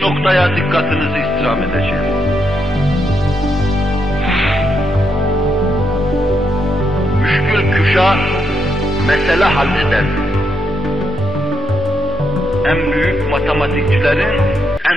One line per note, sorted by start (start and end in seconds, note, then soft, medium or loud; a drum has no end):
0.00 0.36 G1 medium
0.00 11.14 D3 medium
0.00 11.14 G3 medium
0.00 11.14 B3 medium
0.00 0.39 B4 medium
0.06 0.19 D3 medium
0.23 0.28 D3 medium
0.39 11.15 G1 medium
0.39 0.48 G2 medium
0.39 5.78 G4 medium
0.57 0.62 D3 medium
0.73 0.82 D4 medium
0.73 1.76 E5 loud
0.90 0.99 G2 loud
1.41 1.54 D3 medium
1.58 1.63 F#3 medium
1.74 1.83 G2 medium
1.74 2.75 D5 loud
1.91 1.97 D3 medium
2.08 2.17 D4 medium
2.25 2.34 G2 loud
2.76 2.89 D3 medium
2.92 2.98 F#3 medium
3.09 3.18 G2 medium
3.09 4.40 G5 loud
3.26 3.31 D3 medium
3.43 3.52 D4 medium
3.60 3.69 G2 loud
4.10 4.24 D3 medium
4.27 4.33 F#3 medium
4.44 4.53 G2 medium
4.44 4.79 E5 loud
4.61 4.66 D3 medium
4.78 4.87 D4 medium
4.78 5.13 D5 medium
4.95 5.03 G2 loud
5.12 5.81 A4 medium
5.45 5.58 D3 medium
5.62 5.67 F#3 medium
5.79 5.88 G2 medium
5.79 11.17 A4 medium
5.79 6.46 B4 loud
5.96 6.01 D3 medium
6.13 6.21 D4 medium
6.29 6.38 G2 loud
6.47 6.82 B4 medium
6.80 6.93 D3 medium
6.80 10.51 G4 medium
6.97 7.02 F#3 medium
7.14 7.23 G2 medium
7.31 7.36 D3 medium
7.47 7.56 D4 medium
7.64 7.73 G2 loud
8.15 8.28 D3 medium
8.32 8.37 F#3 medium
8.48 8.57 G2 medium
8.66 8.71 D3 medium
8.83 8.91 D4 medium
8.99 9.08 G2 loud
9.50 9.63 D3 medium
9.67 9.72 F#3 medium
9.83 9.92 G2 medium
10.00 10.06 D3 medium
10.17 10.26 D4 medium
10.34 10.43 G2 loud
10.84 10.98 D3 medium
11.01 11.07 F#3 medium
11.18 14.78 G1 medium
11.18 11.27 G2 medium
11.18 14.78 D3 medium
11.18 14.78 G3 medium
11.18 14.78 B3 medium
11.18 14.78 D4 medium
11.18 14.78 G4 medium
11.18 11.53 D5 medium
11.18 closed hi-hat medium
11.35 11.40 D3 medium
11.52 11.61 D4 medium
11.52 12.21 C#5 loud
11.52 low woodblock medium
11.69 11.78 G2 loud
11.69 closed hi-hat soft
11.85 closed hi-hat medium
12.19 12.33 D3 medium
12.19 13.22 B4 loud
12.36 12.41 F#3 medium
12.36 closed hi-hat soft
12.53 12.62 G2 medium
12.53 closed hi-hat medium
12.70 12.75 D3 medium
12.87 12.96 D4 medium
13.04 13.12 G2 loud
13.04 closed hi-hat soft
13.20 13.88 A4 medium
13.20 closed hi-hat medium
13.37 closed hi-hat soft
13.54 13.67 D3 medium
13.71 13.76 F#3 medium
13.71 closed hi-hat medium
13.71 low woodblock medium
13.88 13.97 G2 medium
13.88 14.23 B4 loud
13.88 closed hi-hat medium
14.05 14.10 D3 medium
14.21 14.30 D4 medium
14.21 14.55 C#5 loud
14.21 low woodblock medium
14.38 14.47 G2 loud
14.38 closed hi-hat medium
14.55 14.78 D5 loud
14.55 closed hi-hat medium
14.72 low woodblock medium